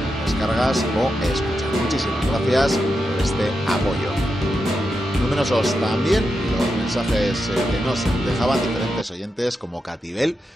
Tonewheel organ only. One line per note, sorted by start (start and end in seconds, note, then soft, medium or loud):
0.00 0.26 D4 medium
0.27 0.97 F3 medium
0.27 0.97 A3 soft
0.27 0.97 D4 medium
1.03 1.24 F3 soft
1.03 1.25 A3 soft
1.03 1.25 D4 medium
1.28 1.74 G4 loud
1.76 1.99 F4 medium
2.01 2.12 G4 medium
2.11 2.13 E4 medium
2.16 2.37 F4 loud
2.23 2.92 G3 medium
2.23 2.70 A#3 medium
2.23 2.93 D4 medium
2.39 2.70 G4 medium
2.71 3.65 A#3 medium
2.71 3.66 G4 loud
3.96 4.06 G4 medium
4.10 4.32 F4 medium
4.30 4.40 D4 medium
4.41 4.74 G3 medium
4.41 4.74 A#3 soft
4.41 4.74 D4 medium
4.79 5.36 G3 medium
5.37 5.60 G3 soft
5.37 5.61 A#3 soft
5.37 5.61 D4 medium
5.63 6.56 G3 medium
5.63 6.33 A#3 loud
6.34 6.67 F3 medium
6.34 6.68 A#3 medium
6.34 6.68 D4 medium
7.58 7.69 D4 loud
7.71 7.82 F4 medium
7.83 7.94 G4 medium
7.96 8.19 A4 medium
8.06 8.38 F3 medium
8.06 8.39 A#3 soft
8.06 8.39 D4 medium
8.19 8.42 G4 medium
8.43 8.54 A4 loud
8.55 9.02 A#4 loud
8.77 9.00 F3 medium
8.77 9.00 A#3 soft
8.77 9.01 D4 medium